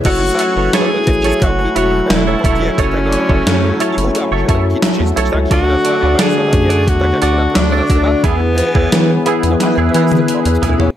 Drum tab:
CC |x---------------|----------------|----------------|----------------|
HH |x-x-x-xxx-x-x-x-|x-x-x-xxx-x-x-x-|x-x-x-xxx-x-x-x-|x-x-x-xxx-x-xxx-|
SD |----o-------o---|----o-------o---|----o-------o---|----o---o-------|
T1 |----------------|----------------|----------------|-----------o----|
FT |----------------|----------------|----------------|--------------oo|
BD |o-----o-o-----o-|o--o------o-----|o-----o-o-----o-|o--o------------|